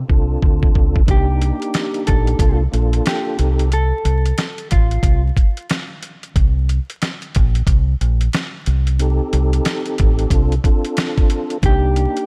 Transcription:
0.08 C2 C4 D4 F4 A4, kick
0.42 D2, kick
0.63 kick
0.75 C#2, kick
0.96 kick
1.07 C2 A#3 D4 D#4 G4, kick, closed hi-hat
1.11 G4
1.42 closed hi-hat
1.62 closed hi-hat
1.74 snare, closed hi-hat
1.94 closed hi-hat
2.07 A#1 A4, kick, closed hi-hat
2.27 closed hi-hat
2.39 C2 A#3 D4 F4 A4, kick, closed hi-hat
2.72 A#1 A#3 D4 F4 A4, closed hi-hat
2.93 closed hi-hat
3.06 G4, snare, closed hi-hat
3.37 C2 C4 D#4 G4 A4, closed hi-hat
3.59 closed hi-hat
3.72 A4, closed hi-hat
4.05 C2, closed hi-hat
4.26 closed hi-hat
4.38 snare, closed hi-hat
4.58 closed hi-hat
4.71 A1 F4, kick, closed hi-hat
4.91 closed hi-hat
5.03 C2, kick, closed hi-hat
5.37 kick, closed hi-hat
5.57 closed hi-hat
5.70 snare, closed hi-hat
6.03 closed hi-hat
6.23 closed hi-hat
6.36 C2, kick, closed hi-hat
6.69 closed hi-hat
6.90 closed hi-hat
7.02 snare, closed hi-hat
7.22 closed hi-hat
7.35 A#1, kick, closed hi-hat
7.55 closed hi-hat
7.67 C2, kick, closed hi-hat
8.01 A#1, closed hi-hat
8.21 closed hi-hat
8.33 snare, closed hi-hat
8.66 C2, closed hi-hat
8.87 closed hi-hat
8.99 C4 D#4 G4 A4, closed hi-hat
9.33 C2, closed hi-hat
9.53 closed hi-hat
9.65 snare, closed hi-hat
9.86 closed hi-hat
9.98 A1, kick, closed hi-hat
10.19 closed hi-hat
10.30 C2 C4 D4 F4 A4, kick, closed hi-hat
10.52 closed hi-hat
10.64 C4 D4 F4 A4, kick, closed hi-hat
10.85 closed hi-hat
10.97 snare, closed hi-hat
11.18 kick, closed hi-hat
11.30 closed hi-hat
11.50 closed hi-hat
11.62 C2 A#3 D4 D#4 G4, kick, closed hi-hat
11.96 closed hi-hat
12.17 closed hi-hat

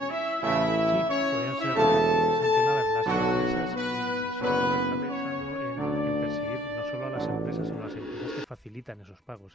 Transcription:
0.10 E4 E5
0.42 A1 C#3 A3 E4 E5
1.08 C#4 C#5
1.58 E4 E5
1.75 E1 C#3 A3 A4 A5
2.40 A4 A5
3.06 B1 D3 F#3 F#4
3.74 B3 B4
4.40 F#1 D3 F#3 B3 B4
5.08 C#4 C#5
5.76 D2 D3 F#3 D4 D5
7.15 A1 D3 F#3

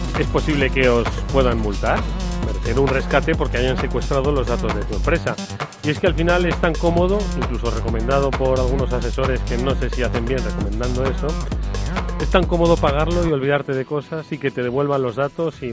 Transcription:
0.04 G1 G2, closed hi-hat
0.15 kick, clap, closed hi-hat
0.27 G2, closed hi-hat
0.38 G1, open hi-hat
0.50 G1 G3, closed hi-hat
0.61 F3, kick, closed hi-hat
0.72 closed hi-hat
0.83 G1 G2, cross-stick, open hi-hat
0.95 G1, closed hi-hat
1.06 G2, kick, clap, closed hi-hat
1.18 cross-stick, closed hi-hat
1.29 G1 G3, kick, open hi-hat
1.41 G1 F3, closed hi-hat
1.52 kick, closed hi-hat
1.63 G2, closed hi-hat
1.74 G1, open hi-hat
1.86 G1 G2, closed hi-hat
1.97 kick, clap, closed hi-hat
2.09 G3, closed hi-hat
2.20 G1 F3, open hi-hat
2.32 G1, closed hi-hat
2.43 G2, kick, closed hi-hat
2.54 closed hi-hat
2.65 G1 G2, cross-stick, open hi-hat
2.77 G1, closed hi-hat
2.88 G3, kick, clap, closed hi-hat
3.00 F3, cross-stick, closed hi-hat
3.11 G1, cross-stick, open hi-hat
3.22 G1 G2, closed hi-hat
3.34 kick, closed hi-hat
3.45 G2, closed hi-hat
3.56 G1, open hi-hat
3.68 G1 G3, closed hi-hat
3.79 F3, kick, clap, closed hi-hat
3.91 closed hi-hat
4.02 G1 G2, open hi-hat
4.13 G1, closed hi-hat
4.24 G2, kick, closed hi-hat
4.36 closed hi-hat
4.47 G1 G3, cross-stick, open hi-hat
4.59 G1 F3, closed hi-hat
4.70 kick, clap, closed hi-hat
4.82 G2, cross-stick, closed hi-hat
4.93 G1, kick, open hi-hat
5.04 G1 G2, closed hi-hat
5.15 closed hi-hat
5.27 G3, closed hi-hat
5.38 G3, open hi-hat
5.50 G2, closed hi-hat
5.61 D3, clap, closed hi-hat
5.72 closed hi-hat
5.83 G#2, open hi-hat
5.95 G2, closed hi-hat
6.06 G2, kick, closed hi-hat
6.18 closed hi-hat
6.29 G1 G3, cross-stick, open hi-hat
6.41 G1 F3, closed hi-hat
6.52 kick, clap, closed hi-hat
6.63 G2, cross-stick, closed hi-hat
6.75 G1, cross-stick, open hi-hat
6.86 G1 G2, closed hi-hat
6.97 kick, closed hi-hat
7.09 G3, closed hi-hat
7.20 G1 F3, open hi-hat
7.32 G1, closed hi-hat
7.43 G2, kick, clap, closed hi-hat
7.54 closed hi-hat
7.65 G1 G2, open hi-hat
7.77 G1, closed hi-hat
7.88 G3, kick, closed hi-hat
8.00 F3, closed hi-hat
8.11 G1, cross-stick, open hi-hat
8.22 G1 G2, closed hi-hat
8.34 kick, clap, closed hi-hat
8.45 G2, cross-stick, closed hi-hat
8.56 G1, kick, open hi-hat
8.68 G1 G3, closed hi-hat
8.79 F3, kick, closed hi-hat
8.91 closed hi-hat
9.02 G1 G2, open hi-hat
9.13 G1, closed hi-hat
9.24 G2, kick, clap, closed hi-hat
9.36 closed hi-hat
9.47 G1 G3, open hi-hat
9.59 G1 F3, closed hi-hat
9.70 kick, closed hi-hat
9.81 G2, closed hi-hat
9.93 G1, cross-stick, open hi-hat
10.04 G1 G2, closed hi-hat
10.15 kick, clap, closed hi-hat
10.27 G3, cross-stick, closed hi-hat
10.38 G1 F3, open hi-hat
10.50 G1, closed hi-hat
10.61 G2, kick, closed hi-hat
10.72 closed hi-hat
10.83 G1 G2, open hi-hat
10.95 G1, closed hi-hat
11.06 G3, kick, clap, closed hi-hat
11.18 F3, closed hi-hat
11.29 G1, open hi-hat
11.40 G1 G2, closed hi-hat
11.52 kick, closed hi-hat
11.63 G2, closed hi-hat
11.74 G1, cross-stick, open hi-hat
11.86 G1 G3, closed hi-hat
11.97 F3, kick, clap, closed hi-hat
12.09 cross-stick, closed hi-hat
12.20 G1 G2, kick, cross-stick, open hi-hat
12.32 G1, closed hi-hat
12.42 G2, kick, closed hi-hat
12.54 closed hi-hat
12.65 G1 A#2, open hi-hat
12.77 G1 G2, closed hi-hat
12.88 kick, clap, closed hi-hat
13.00 G2, closed hi-hat
13.11 G1, open hi-hat
13.22 G1 G3, closed hi-hat

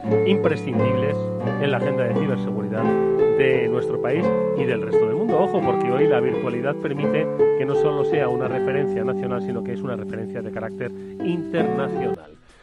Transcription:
0.04 A2 F#3
0.08 D4 A4
0.44 B4
0.72 A2 F#3
0.77 D4 C5
1.40 B2 G3
1.45 D4 D5
1.81 C5
2.09 B2 G3
2.14 D4 B4
2.77 C3 E3
2.82 A3 G4
3.19 A4
3.53 B4
4.15 D3 F#3
4.21 A3 C5
4.58 B4
4.93 A4
5.29 F#4
5.56 E3 G3
5.62 G4
5.99 A4
6.26 E3 G3
6.34 B4
6.96 D3 F#3
7.02 A3 C5
7.39 A4
7.74 G4
8.12 F#4
8.44 G2 G3
8.49 B3 G4
11.20 E4
11.56 D3 F#3 A3 F#4
11.95 G4

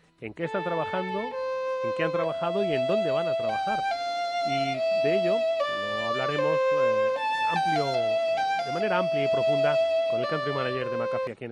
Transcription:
0.44 A4
1.34 C5
2.23 E5
3.48 G5
3.91 F5
4.77 E5
5.60 D5
6.38 C5
7.18 A5
7.56 G5
7.76 F5
7.94 E5
8.37 G5
8.59 F5
8.81 E5
10.24 D5
10.81 C5

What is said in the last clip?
en qué están trabajando, en qué han trabajado y en dónde van a trabajar. Y de ello lo hablaremos eh, amplio, eh, de manera amplia y profunda con el country manager de McAfee aquí en